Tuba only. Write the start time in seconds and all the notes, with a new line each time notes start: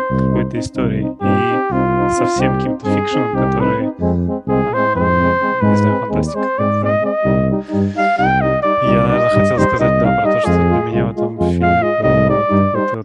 0.10 C2
0.76 C2
1.22 G2
1.70 C2
2.36 C2
2.85 G2
3.33 C2
4.00 F2
4.47 C2
4.95 F2
5.62 G#2
6.11 D#2
6.59 G#2
7.25 C2
7.74 G2
8.19 C2
8.86 C2
9.33 G2
9.80 C2
10.47 F2
10.92 C2
11.40 F2
12.04 C2
12.51 G2